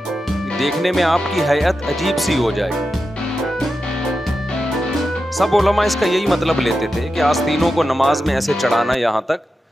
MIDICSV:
0, 0, Header, 1, 9, 480
1, 0, Start_track
1, 0, Tempo, 665927
1, 201, Time_signature, 4, 2, 24, 8
1, 6448, End_track
2, 0, Start_track
2, 0, Title_t, "Harmonica"
2, 0, Program_c, 0, 22
2, 0, Note_on_c, 0, 74, 96
2, 829, Note_off_c, 0, 74, 0
2, 2467, Note_on_c, 0, 64, 58
2, 2467, Note_on_c, 0, 67, 58
2, 2467, Note_on_c, 0, 71, 82
2, 2510, Note_off_c, 0, 67, 0
2, 2517, Note_off_c, 0, 64, 0
2, 2610, Note_off_c, 0, 71, 0
2, 2623, Note_on_c, 0, 74, 94
2, 3265, Note_on_c, 0, 76, 77
2, 3275, Note_off_c, 0, 74, 0
2, 3417, Note_on_c, 0, 74, 67
2, 3427, Note_off_c, 0, 76, 0
2, 3577, Note_on_c, 0, 71, 81
2, 3588, Note_off_c, 0, 74, 0
2, 3737, Note_on_c, 0, 72, 100
2, 3747, Note_off_c, 0, 71, 0
2, 4660, Note_off_c, 0, 72, 0
2, 6293, Note_on_c, 0, 67, 63
2, 6293, Note_on_c, 0, 71, 63
2, 6293, Note_on_c, 0, 74, 89
2, 6354, Note_off_c, 0, 67, 0
2, 6354, Note_off_c, 0, 71, 0
2, 6443, Note_off_c, 0, 74, 0
2, 6448, End_track
3, 0, Start_track
3, 0, Title_t, "Upright piano"
3, 0, Program_c, 1, 0
3, 34, Note_on_c, 1, 64, 59
3, 38, Note_on_c, 1, 66, 52
3, 39, Note_on_c, 1, 69, 57
3, 51, Note_on_c, 1, 72, 69
3, 117, Note_off_c, 1, 64, 0
3, 120, Note_off_c, 1, 66, 0
3, 120, Note_off_c, 1, 69, 0
3, 126, Note_off_c, 1, 72, 0
3, 511, Note_on_c, 1, 62, 62
3, 512, Note_on_c, 1, 65, 57
3, 520, Note_on_c, 1, 69, 61
3, 522, Note_on_c, 1, 71, 68
3, 596, Note_off_c, 1, 62, 0
3, 597, Note_off_c, 1, 65, 0
3, 601, Note_off_c, 1, 69, 0
3, 602, Note_off_c, 1, 71, 0
3, 988, Note_on_c, 1, 65, 65
3, 990, Note_on_c, 1, 62, 80
3, 996, Note_on_c, 1, 69, 68
3, 998, Note_on_c, 1, 74, 89
3, 1075, Note_off_c, 1, 65, 0
3, 1076, Note_off_c, 1, 62, 0
3, 1079, Note_off_c, 1, 69, 0
3, 1080, Note_off_c, 1, 74, 0
3, 1472, Note_on_c, 1, 62, 86
3, 1472, Note_on_c, 1, 65, 76
3, 1479, Note_on_c, 1, 69, 85
3, 1480, Note_on_c, 1, 74, 99
3, 1557, Note_off_c, 1, 62, 0
3, 1557, Note_off_c, 1, 65, 0
3, 1561, Note_off_c, 1, 69, 0
3, 1561, Note_off_c, 1, 74, 0
3, 1947, Note_on_c, 1, 62, 78
3, 1950, Note_on_c, 1, 65, 71
3, 1953, Note_on_c, 1, 69, 71
3, 1955, Note_on_c, 1, 71, 80
3, 2035, Note_off_c, 1, 62, 0
3, 2036, Note_off_c, 1, 65, 0
3, 2038, Note_off_c, 1, 69, 0
3, 2038, Note_off_c, 1, 71, 0
3, 2428, Note_on_c, 1, 64, 61
3, 2434, Note_on_c, 1, 66, 60
3, 2440, Note_on_c, 1, 69, 58
3, 2440, Note_on_c, 1, 72, 67
3, 2515, Note_off_c, 1, 64, 0
3, 2518, Note_off_c, 1, 66, 0
3, 2521, Note_off_c, 1, 69, 0
3, 2521, Note_off_c, 1, 72, 0
3, 2907, Note_on_c, 1, 64, 64
3, 2911, Note_on_c, 1, 66, 62
3, 2912, Note_on_c, 1, 69, 62
3, 2913, Note_on_c, 1, 72, 74
3, 2995, Note_off_c, 1, 64, 0
3, 2996, Note_off_c, 1, 66, 0
3, 2997, Note_off_c, 1, 69, 0
3, 2997, Note_off_c, 1, 72, 0
3, 3396, Note_on_c, 1, 64, 76
3, 3399, Note_on_c, 1, 69, 66
3, 3400, Note_on_c, 1, 66, 61
3, 3404, Note_on_c, 1, 71, 82
3, 3479, Note_off_c, 1, 64, 0
3, 3480, Note_off_c, 1, 69, 0
3, 3481, Note_off_c, 1, 66, 0
3, 3483, Note_off_c, 1, 71, 0
3, 3862, Note_on_c, 1, 64, 61
3, 3869, Note_on_c, 1, 66, 59
3, 3869, Note_on_c, 1, 69, 61
3, 3878, Note_on_c, 1, 72, 68
3, 3952, Note_off_c, 1, 64, 0
3, 3955, Note_off_c, 1, 66, 0
3, 3956, Note_off_c, 1, 69, 0
3, 3960, Note_off_c, 1, 72, 0
3, 4346, Note_on_c, 1, 64, 55
3, 4351, Note_on_c, 1, 66, 57
3, 4355, Note_on_c, 1, 69, 57
3, 4355, Note_on_c, 1, 72, 66
3, 4434, Note_off_c, 1, 64, 0
3, 4436, Note_off_c, 1, 66, 0
3, 4438, Note_off_c, 1, 69, 0
3, 4438, Note_off_c, 1, 72, 0
3, 4826, Note_on_c, 1, 64, 86
3, 4829, Note_on_c, 1, 69, 73
3, 4830, Note_on_c, 1, 66, 72
3, 4834, Note_on_c, 1, 72, 88
3, 4914, Note_off_c, 1, 64, 0
3, 4915, Note_off_c, 1, 69, 0
3, 4916, Note_off_c, 1, 66, 0
3, 4918, Note_off_c, 1, 72, 0
3, 5294, Note_on_c, 1, 64, 80
3, 5301, Note_on_c, 1, 66, 75
3, 5306, Note_on_c, 1, 69, 73
3, 5307, Note_on_c, 1, 74, 86
3, 5387, Note_off_c, 1, 64, 0
3, 5391, Note_off_c, 1, 66, 0
3, 5394, Note_off_c, 1, 69, 0
3, 5394, Note_off_c, 1, 74, 0
3, 5783, Note_on_c, 1, 64, 66
3, 5785, Note_on_c, 1, 66, 70
3, 5791, Note_on_c, 1, 69, 69
3, 5798, Note_on_c, 1, 72, 76
3, 5872, Note_off_c, 1, 64, 0
3, 5873, Note_off_c, 1, 66, 0
3, 5875, Note_off_c, 1, 69, 0
3, 5879, Note_off_c, 1, 72, 0
3, 6265, Note_on_c, 1, 62, 61
3, 6270, Note_on_c, 1, 65, 56
3, 6273, Note_on_c, 1, 69, 54
3, 6276, Note_on_c, 1, 71, 69
3, 6352, Note_off_c, 1, 62, 0
3, 6354, Note_off_c, 1, 65, 0
3, 6356, Note_off_c, 1, 69, 0
3, 6358, Note_off_c, 1, 71, 0
3, 6448, End_track
4, 0, Start_track
4, 0, Title_t, "Overdriven electric guitar"
4, 0, Program_c, 2, 29
4, 364, Note_on_c, 2, 71, 78
4, 369, Note_on_c, 2, 65, 90
4, 374, Note_on_c, 2, 55, 75
4, 376, Note_on_c, 2, 62, 78
4, 516, Note_off_c, 2, 62, 0
4, 517, Note_off_c, 2, 55, 0
4, 520, Note_off_c, 2, 65, 0
4, 521, Note_off_c, 2, 71, 0
4, 835, Note_on_c, 2, 71, 76
4, 842, Note_on_c, 2, 62, 67
4, 843, Note_on_c, 2, 65, 65
4, 845, Note_on_c, 2, 55, 62
4, 1021, Note_off_c, 2, 71, 0
4, 1024, Note_off_c, 2, 62, 0
4, 1025, Note_off_c, 2, 65, 0
4, 1026, Note_off_c, 2, 55, 0
4, 1316, Note_on_c, 2, 71, 80
4, 1323, Note_on_c, 2, 62, 71
4, 1325, Note_on_c, 2, 55, 71
4, 1325, Note_on_c, 2, 65, 75
4, 1501, Note_off_c, 2, 71, 0
4, 1505, Note_off_c, 2, 62, 0
4, 1506, Note_off_c, 2, 55, 0
4, 1506, Note_off_c, 2, 65, 0
4, 1563, Note_on_c, 2, 71, 70
4, 1564, Note_on_c, 2, 65, 55
4, 1567, Note_on_c, 2, 62, 63
4, 1569, Note_on_c, 2, 55, 54
4, 1691, Note_off_c, 2, 65, 0
4, 1691, Note_off_c, 2, 71, 0
4, 1693, Note_off_c, 2, 62, 0
4, 1694, Note_off_c, 2, 55, 0
4, 2282, Note_on_c, 2, 66, 84
4, 2285, Note_on_c, 2, 60, 88
4, 2289, Note_on_c, 2, 57, 79
4, 2291, Note_on_c, 2, 50, 74
4, 2432, Note_off_c, 2, 50, 0
4, 2436, Note_off_c, 2, 60, 0
4, 2438, Note_off_c, 2, 57, 0
4, 2440, Note_off_c, 2, 66, 0
4, 2763, Note_on_c, 2, 66, 86
4, 2765, Note_on_c, 2, 60, 66
4, 2766, Note_on_c, 2, 57, 65
4, 2771, Note_on_c, 2, 50, 66
4, 2945, Note_off_c, 2, 66, 0
4, 2946, Note_off_c, 2, 57, 0
4, 2946, Note_off_c, 2, 60, 0
4, 2949, Note_off_c, 2, 50, 0
4, 3238, Note_on_c, 2, 66, 78
4, 3243, Note_on_c, 2, 60, 76
4, 3245, Note_on_c, 2, 57, 72
4, 3249, Note_on_c, 2, 50, 67
4, 3422, Note_off_c, 2, 66, 0
4, 3425, Note_off_c, 2, 60, 0
4, 3426, Note_off_c, 2, 57, 0
4, 3428, Note_off_c, 2, 50, 0
4, 3474, Note_on_c, 2, 66, 69
4, 3478, Note_on_c, 2, 57, 65
4, 3478, Note_on_c, 2, 60, 64
4, 3483, Note_on_c, 2, 50, 56
4, 3606, Note_off_c, 2, 66, 0
4, 3608, Note_off_c, 2, 57, 0
4, 3608, Note_off_c, 2, 60, 0
4, 3611, Note_off_c, 2, 50, 0
4, 4195, Note_on_c, 2, 66, 90
4, 4196, Note_on_c, 2, 60, 87
4, 4203, Note_on_c, 2, 57, 76
4, 4207, Note_on_c, 2, 50, 71
4, 4343, Note_off_c, 2, 50, 0
4, 4345, Note_off_c, 2, 57, 0
4, 4346, Note_off_c, 2, 60, 0
4, 4350, Note_off_c, 2, 66, 0
4, 4667, Note_on_c, 2, 66, 71
4, 4670, Note_on_c, 2, 60, 66
4, 4674, Note_on_c, 2, 57, 59
4, 4676, Note_on_c, 2, 50, 56
4, 4857, Note_off_c, 2, 66, 0
4, 4858, Note_off_c, 2, 60, 0
4, 4860, Note_off_c, 2, 57, 0
4, 4861, Note_off_c, 2, 50, 0
4, 5158, Note_on_c, 2, 60, 71
4, 5158, Note_on_c, 2, 66, 73
4, 5161, Note_on_c, 2, 57, 79
4, 5165, Note_on_c, 2, 50, 56
4, 5342, Note_off_c, 2, 60, 0
4, 5342, Note_off_c, 2, 66, 0
4, 5343, Note_off_c, 2, 57, 0
4, 5345, Note_off_c, 2, 50, 0
4, 5390, Note_on_c, 2, 60, 64
4, 5391, Note_on_c, 2, 66, 62
4, 5393, Note_on_c, 2, 57, 63
4, 5397, Note_on_c, 2, 50, 60
4, 5524, Note_off_c, 2, 60, 0
4, 5524, Note_off_c, 2, 66, 0
4, 5525, Note_off_c, 2, 57, 0
4, 5527, Note_off_c, 2, 50, 0
4, 6116, Note_on_c, 2, 71, 88
4, 6120, Note_on_c, 2, 62, 81
4, 6122, Note_on_c, 2, 65, 91
4, 6127, Note_on_c, 2, 55, 71
4, 6271, Note_off_c, 2, 55, 0
4, 6274, Note_off_c, 2, 65, 0
4, 6275, Note_off_c, 2, 62, 0
4, 6275, Note_off_c, 2, 71, 0
4, 6448, End_track
5, 0, Start_track
5, 0, Title_t, "Tenor saxophone"
5, 0, Program_c, 3, 66
5, 690, Note_on_c, 3, 65, 81
5, 837, Note_on_c, 3, 67, 71
5, 848, Note_off_c, 3, 65, 0
5, 994, Note_off_c, 3, 67, 0
5, 998, Note_on_c, 3, 65, 64
5, 1153, Note_on_c, 3, 62, 72
5, 1164, Note_off_c, 3, 65, 0
5, 1311, Note_on_c, 3, 57, 77
5, 1322, Note_off_c, 3, 62, 0
5, 1472, Note_off_c, 3, 57, 0
5, 1477, Note_on_c, 3, 62, 77
5, 1641, Note_on_c, 3, 57, 81
5, 1652, Note_off_c, 3, 62, 0
5, 1799, Note_on_c, 3, 56, 85
5, 1810, Note_off_c, 3, 57, 0
5, 1956, Note_off_c, 3, 56, 0
5, 1961, Note_on_c, 3, 57, 88
5, 2373, Note_off_c, 3, 57, 0
5, 4514, Note_on_c, 3, 59, 92
5, 4669, Note_off_c, 3, 59, 0
5, 4674, Note_on_c, 3, 54, 80
5, 4847, Note_on_c, 3, 57, 67
5, 4858, Note_off_c, 3, 54, 0
5, 5004, Note_on_c, 3, 52, 77
5, 5015, Note_off_c, 3, 57, 0
5, 5158, Note_off_c, 3, 52, 0
5, 5168, Note_on_c, 3, 59, 83
5, 5332, Note_on_c, 3, 54, 78
5, 5343, Note_off_c, 3, 59, 0
5, 5485, Note_on_c, 3, 57, 79
5, 5496, Note_off_c, 3, 54, 0
5, 5647, Note_on_c, 3, 52, 86
5, 5658, Note_off_c, 3, 57, 0
5, 5799, Note_off_c, 3, 52, 0
5, 5815, Note_on_c, 3, 50, 75
5, 6116, Note_off_c, 3, 50, 0
5, 6448, End_track
6, 0, Start_track
6, 0, Title_t, "Fingered electric bass"
6, 0, Program_c, 4, 33
6, 0, Note_on_c, 4, 45, 88
6, 183, Note_off_c, 4, 45, 0
6, 197, Note_on_c, 4, 43, 78
6, 494, Note_off_c, 4, 43, 0
6, 671, Note_on_c, 4, 41, 80
6, 1142, Note_off_c, 4, 41, 0
6, 1158, Note_on_c, 4, 38, 71
6, 1626, Note_off_c, 4, 38, 0
6, 1634, Note_on_c, 4, 35, 89
6, 2104, Note_off_c, 4, 35, 0
6, 2116, Note_on_c, 4, 33, 80
6, 2585, Note_off_c, 4, 33, 0
6, 2589, Note_on_c, 4, 35, 89
6, 3061, Note_off_c, 4, 35, 0
6, 3072, Note_on_c, 4, 36, 74
6, 3542, Note_off_c, 4, 36, 0
6, 3551, Note_on_c, 4, 40, 87
6, 4022, Note_off_c, 4, 40, 0
6, 4030, Note_on_c, 4, 38, 78
6, 4330, Note_off_c, 4, 38, 0
6, 4513, Note_on_c, 4, 36, 80
6, 4982, Note_off_c, 4, 36, 0
6, 4991, Note_on_c, 4, 40, 77
6, 5461, Note_off_c, 4, 40, 0
6, 5470, Note_on_c, 4, 42, 92
6, 5940, Note_off_c, 4, 42, 0
6, 5953, Note_on_c, 4, 43, 78
6, 6419, Note_off_c, 4, 43, 0
6, 6423, Note_on_c, 4, 38, 81
6, 6448, Note_off_c, 4, 38, 0
6, 6448, End_track
7, 0, Start_track
7, 0, Title_t, "Muted fingered electric bass strokes"
7, 508, Note_on_c, 9, 29, 37
7, 580, Note_off_c, 9, 29, 0
7, 4351, Note_on_c, 9, 29, 36
7, 4423, Note_off_c, 9, 29, 0
7, 6448, End_track
8, 0, Start_track
8, 0, Title_t, "Muted overdriven electric guitar strokes"
8, 524, Note_on_c, 9, 29, 42
8, 596, Note_off_c, 9, 29, 0
8, 684, Note_on_c, 9, 29, 49
8, 756, Note_off_c, 9, 29, 0
8, 1156, Note_on_c, 9, 29, 44
8, 1228, Note_off_c, 9, 29, 0
8, 1805, Note_on_c, 9, 29, 44
8, 1877, Note_off_c, 9, 29, 0
8, 2441, Note_on_c, 9, 29, 44
8, 2513, Note_off_c, 9, 29, 0
8, 2605, Note_on_c, 9, 29, 44
8, 2677, Note_off_c, 9, 29, 0
8, 3083, Note_on_c, 9, 29, 46
8, 3155, Note_off_c, 9, 29, 0
8, 3717, Note_on_c, 9, 29, 47
8, 3789, Note_off_c, 9, 29, 0
8, 4352, Note_on_c, 9, 29, 42
8, 4424, Note_off_c, 9, 29, 0
8, 4511, Note_on_c, 9, 29, 44
8, 4583, Note_off_c, 9, 29, 0
8, 4995, Note_on_c, 9, 29, 43
8, 5067, Note_off_c, 9, 29, 0
8, 5635, Note_on_c, 9, 29, 46
8, 5707, Note_off_c, 9, 29, 0
8, 6279, Note_on_c, 9, 29, 38
8, 6351, Note_off_c, 9, 29, 0
8, 6448, End_track
9, 0, Start_track
9, 0, Title_t, "Drums"
9, 36, Note_on_c, 9, 42, 55
9, 108, Note_off_c, 9, 42, 0
9, 199, Note_on_c, 9, 36, 105
9, 200, Note_on_c, 9, 42, 72
9, 212, Note_on_c, 9, 38, 29
9, 271, Note_off_c, 9, 36, 0
9, 272, Note_off_c, 9, 42, 0
9, 284, Note_off_c, 9, 38, 0
9, 518, Note_on_c, 9, 42, 62
9, 531, Note_on_c, 9, 38, 30
9, 590, Note_off_c, 9, 42, 0
9, 603, Note_off_c, 9, 38, 0
9, 672, Note_on_c, 9, 42, 71
9, 684, Note_on_c, 9, 38, 96
9, 744, Note_off_c, 9, 42, 0
9, 756, Note_off_c, 9, 38, 0
9, 995, Note_on_c, 9, 42, 57
9, 1067, Note_off_c, 9, 42, 0
9, 1158, Note_on_c, 9, 36, 95
9, 1160, Note_on_c, 9, 42, 81
9, 1230, Note_off_c, 9, 36, 0
9, 1232, Note_off_c, 9, 42, 0
9, 1478, Note_on_c, 9, 42, 55
9, 1550, Note_off_c, 9, 42, 0
9, 1639, Note_on_c, 9, 36, 74
9, 1639, Note_on_c, 9, 42, 78
9, 1652, Note_on_c, 9, 38, 99
9, 1711, Note_off_c, 9, 36, 0
9, 1711, Note_off_c, 9, 42, 0
9, 1724, Note_off_c, 9, 38, 0
9, 1957, Note_on_c, 9, 42, 60
9, 1969, Note_on_c, 9, 38, 29
9, 2029, Note_off_c, 9, 42, 0
9, 2041, Note_off_c, 9, 38, 0
9, 2117, Note_on_c, 9, 36, 106
9, 2119, Note_on_c, 9, 42, 81
9, 2131, Note_on_c, 9, 38, 32
9, 2189, Note_off_c, 9, 36, 0
9, 2191, Note_off_c, 9, 42, 0
9, 2203, Note_off_c, 9, 38, 0
9, 2434, Note_on_c, 9, 42, 60
9, 2506, Note_off_c, 9, 42, 0
9, 2594, Note_on_c, 9, 42, 68
9, 2606, Note_on_c, 9, 38, 98
9, 2666, Note_off_c, 9, 42, 0
9, 2678, Note_off_c, 9, 38, 0
9, 2918, Note_on_c, 9, 42, 52
9, 2990, Note_off_c, 9, 42, 0
9, 3075, Note_on_c, 9, 36, 93
9, 3076, Note_on_c, 9, 42, 81
9, 3147, Note_off_c, 9, 36, 0
9, 3148, Note_off_c, 9, 42, 0
9, 3398, Note_on_c, 9, 42, 51
9, 3410, Note_on_c, 9, 38, 31
9, 3470, Note_off_c, 9, 42, 0
9, 3482, Note_off_c, 9, 38, 0
9, 3554, Note_on_c, 9, 42, 81
9, 3566, Note_on_c, 9, 38, 93
9, 3626, Note_off_c, 9, 42, 0
9, 3638, Note_off_c, 9, 38, 0
9, 3876, Note_on_c, 9, 42, 53
9, 3888, Note_on_c, 9, 38, 28
9, 3948, Note_off_c, 9, 42, 0
9, 3960, Note_off_c, 9, 38, 0
9, 4032, Note_on_c, 9, 36, 96
9, 4032, Note_on_c, 9, 42, 76
9, 4104, Note_off_c, 9, 36, 0
9, 4104, Note_off_c, 9, 42, 0
9, 4352, Note_on_c, 9, 42, 57
9, 4364, Note_on_c, 9, 38, 30
9, 4424, Note_off_c, 9, 42, 0
9, 4436, Note_off_c, 9, 38, 0
9, 4515, Note_on_c, 9, 42, 75
9, 4527, Note_on_c, 9, 38, 107
9, 4587, Note_off_c, 9, 42, 0
9, 4599, Note_off_c, 9, 38, 0
9, 4835, Note_on_c, 9, 42, 59
9, 4907, Note_off_c, 9, 42, 0
9, 4993, Note_on_c, 9, 36, 99
9, 4995, Note_on_c, 9, 42, 83
9, 5065, Note_off_c, 9, 36, 0
9, 5067, Note_off_c, 9, 42, 0
9, 5313, Note_on_c, 9, 42, 55
9, 5325, Note_on_c, 9, 38, 29
9, 5385, Note_off_c, 9, 42, 0
9, 5397, Note_off_c, 9, 38, 0
9, 5473, Note_on_c, 9, 36, 70
9, 5477, Note_on_c, 9, 42, 77
9, 5489, Note_on_c, 9, 38, 94
9, 5545, Note_off_c, 9, 36, 0
9, 5549, Note_off_c, 9, 42, 0
9, 5561, Note_off_c, 9, 38, 0
9, 5791, Note_on_c, 9, 42, 61
9, 5863, Note_off_c, 9, 42, 0
9, 5954, Note_on_c, 9, 42, 81
9, 5955, Note_on_c, 9, 36, 102
9, 6027, Note_off_c, 9, 36, 0
9, 6027, Note_off_c, 9, 42, 0
9, 6275, Note_on_c, 9, 42, 60
9, 6347, Note_off_c, 9, 42, 0
9, 6448, End_track
0, 0, End_of_file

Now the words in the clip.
دیکھنے میں آپ کی حیت عجیب سی ہو جائے سب علماء اس کا یہی مطلب لیتے تھے کہ آستینوں کو نماز میں ایسے چڑھانا یہاں تک